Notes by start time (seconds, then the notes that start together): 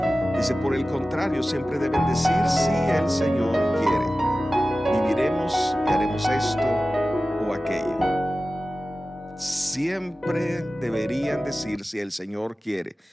0.03 B1 E5
0.21 F#2
0.34 B3 D#5
0.53 D#4
0.69 F#4
0.85 B4
1.00 F#4
1.16 D#4
1.32 F#4
1.47 B4
1.63 F#4
1.79 D#4
1.94 E1 E2 G#5
2.12 B2
2.25 B3 F#5
2.44 C#4
2.57 G#4 E5
2.74 B4
2.89 F#2 D#5
3.08 C#3
3.21 A#3 C#5
3.40 E4
3.54 G#4 D#5
3.73 A#4
3.86 B1 B5
4.05 F#2
4.19 B3 A#5
4.38 D#4
4.52 F#4 G#5
4.71 B4
4.85 F#4 C#5
5.05 D#4
5.18 F#4 D#5
5.38 B4
5.53 F#4 F#5
5.73 D#4
5.87 G#1 G#5
6.09 G#2
6.24 B3 F#5
6.43 E4
6.58 G#4 E5
6.79 B4
6.94 G#4 D#5
7.13 E4
7.31 G#4
7.50 B4
7.65 G#4 E5
7.86 E4
7.99 F#1 C#4 F#4 A#4 F#5
10.23 B0 B1 B4
10.93 C#5
11.23 E5
11.28 B3 D#4 F#4 D#5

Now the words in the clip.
Dice, por el contrario, siempre deben decir si el Señor quiere. Viviremos y haremos esto o aquello. Siempre deberían decir si el Señor quiere.